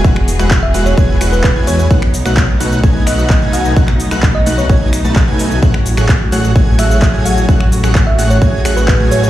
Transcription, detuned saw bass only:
X:1
M:4/4
L:1/16
Q:1/4=129
K:Bmix
V:1 name="Detuned saw bass" clef=bass
E,,,3 E,,,3 E,,,2 E,,,2 E,,,3 E,,3 | B,,,3 B,,,3 B,,,2 B,,,2 B,,,3 B,,,3 | B,,,3 B,,,3 B,,,2 B,,,3 B,,,2 B,,,3 | A,,,3 A,,,3 A,,,2 A,,,2 A,,,3 A,,,3 |
A,,,3 A,,,3 A,,,2 A,,,2 A,,,3 A,,3 |]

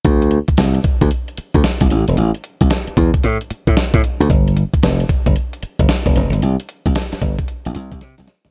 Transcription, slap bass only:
X:1
M:4/4
L:1/16
Q:"Swing 16ths" 1/4=113
K:Cmix
V:1 name="Slap bass" clef=bass
D,,3 z C,,2 z D,, z3 D,, z C,, A,,, E,,, | A,,, z2 C,, z2 E,, z A,, z2 A,, z A,, z D,, | G,,,3 z F,,,2 z G,,, z3 G,,, z F,,, F,,, G,,, | C,, z2 C,, z2 G,,, z2 B,,, C,, C,, C, C,, z G,,, |]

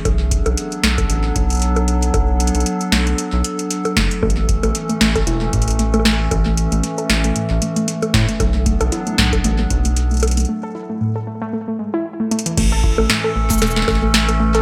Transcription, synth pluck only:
X:1
M:4/4
L:1/16
Q:"Swing 16ths" 1/4=115
K:A
V:1 name="Synth pluck"
z16 | z16 | A, A, z A, z A, A, A E A, A,, A A, A, A, A, | z A, z A, A, A E A, A,, A A, A, A, A, z A, |
z A, A, A E A, A,, A A, A, A, A, z A, z A, | A, A E A, A,, A A, A, A, A, G, E z A, A, E, | A, A E A, A,, A A, A, A, A, z A, z A, A, A |]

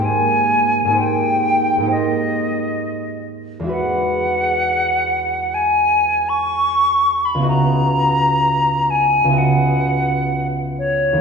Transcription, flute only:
X:1
M:4/4
L:1/16
Q:1/4=64
K:Elyd
V:1 name="Flute"
g4 =g4 d6 z2 | f8 g3 c'4 b | a6 g2 f6 c2 |]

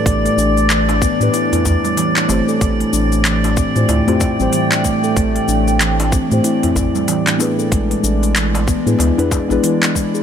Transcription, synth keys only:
X:1
M:4/4
L:1/16
Q:"Swing 16ths" 1/4=94
K:Flyd
V:1 name="Synth keys"
[A,DGB]6- [A,DGB] [A,DGB]6- [A,DGB] [A,CGc]2- | [A,CGc]6- [A,CGc] [A,CFGc]2 [A,CFGc]2 [A,CGc]4- [A,CGc]- | [A,CGc]6- [A,CGc] [A,CGc]6- [A,CGc] [B,DE^GB]2- | [B,DE^GB]6- [B,DEGB] [B,DEGB]2 [B,DEGB]2 [B,DEGB]4- [B,DEGB] |]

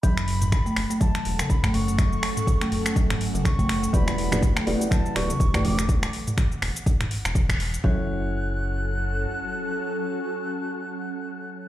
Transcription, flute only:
X:1
M:4/4
L:1/8
Q:"Swing 16ths" 1/4=123
K:F#m
V:1 name="Flute"
b4 a2 b c'- | c'4- c' z c'2 | b3 z a c'2 d' | z8 |
f'8- | f'8 |]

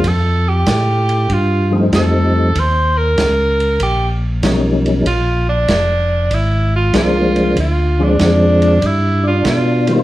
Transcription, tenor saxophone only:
X:1
M:4/4
L:1/16
Q:"Swing" 1/4=96
K:Fdor
V:1 name="Tenor saxophone"
=A2 G6 F2 z2 A4 | c2 B6 G2 z6 | F2 D6 =E2 F2 F4 | F2 D6 =E2 F2 F3 z |]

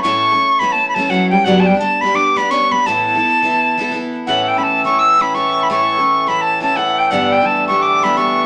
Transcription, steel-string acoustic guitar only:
X:1
M:4/4
L:1/16
Q:"Swing" 1/4=170
K:Amix
V:1 name="Steel-string acoustic guitar"
[A,,E,A,CA]3 [A,CA]3 [E,A,CA]4 [E,A,CA]2 [E,A,CA]4 | [G,,D,G,B,DG]3 [G,B,DG]3 [G,B,DG]4 [G,B,DG]2 [G,B,DG]4 | [A,,E,B,EA]3 [B,EA]3 [E,B,EA]4 [E,B,EA]2 [E,B,EA]4 | [A,,E,A,CA]3 [A,CA]3 [E,A,CA]4 [E,A,CA]2 [E,A,CA]4 |
[A,,E,A,CA]3 [A,CA]3 [E,A,CA]4 [E,A,CA]2 [E,A,CA]4 | [G,,D,G,B,DG]3 [G,DG]3 [G,B,DG]4 [G,B,DG]2 [G,B,DG]4 |]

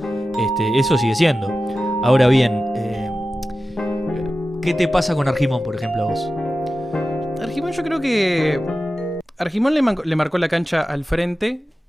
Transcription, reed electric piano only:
X:1
M:4/4
L:1/8
Q:"Swing 16ths" 1/4=104
K:Ab
V:1 name="Reed electric piano"
[A,EGc]4 z [A,EGc] [A,EGc]2 | [A,EGc]4 z [A,EGc] [=E,=D^F^G]2 | [E,DFG=Bc]4 z [E,DFG_B] [E,DFGBc]2 | [E,DFGc]4 z [E,DFGc] [F,FAe]2 |]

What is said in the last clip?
este, eso sigue siendo. Ahora bien, eh, ¿qué te pasa con Argimón, por ejemplo, a vos? Argimón yo creo que... Argimón le, le marcó la cancha al frente